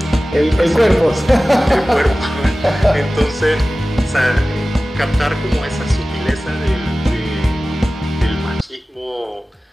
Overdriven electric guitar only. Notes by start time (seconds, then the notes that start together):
0.05 D#4 G4 A#4
0.33 A#3 D#4 G4 A#4
0.61 D#4 G4 A#4
0.90 A#3 D#4 G4 A#4
1.09 A#3 D#4 G4 A#4
1.28 D#3 A#3 D#4 G4 A#4
1.58 D#4 G4 A#4
1.86 A#3 D#4 G4 A#4
2.15 D#4 G4 A#4
2.44 A#3 D#4 G4 A#4
2.63 A#3 D#4 G4 A#4
2.82 G#2 D#3 G#3 B3 G#4 B4
3.10 G#3 B3 G#4 B4
3.39 G#3 B3 G#4 B4
3.68 G#3 B3 G#4 B4
3.98 G#3 B3 G#4 B4
4.18 G#3 B3 G#4 B4
4.37 G#2 D#3 G#3 B3 G#4 B4
4.66 G#3 B3 G#4 B4
4.95 G#3 B3 G#4 B4
5.24 G#3 B3 G#4 B4
5.52 G#3 B3 G#4 B4
5.71 G#3 B3 G#4 B4
5.90 D#3 A#3 D#4 G4 A#4
6.19 D#4 G4 A#4
6.48 A#3 D#4 G4 A#4
6.76 D#4 G4 A#4
7.05 A#3 D#4 G4 A#4
7.24 A#3 D#4 G4 A#4
7.43 D#3 A#3 D#4 G4 A#4
7.73 D#4 G4 A#4
8.03 A#3 D#4 G4 A#4
8.31 D#4 G4 A#4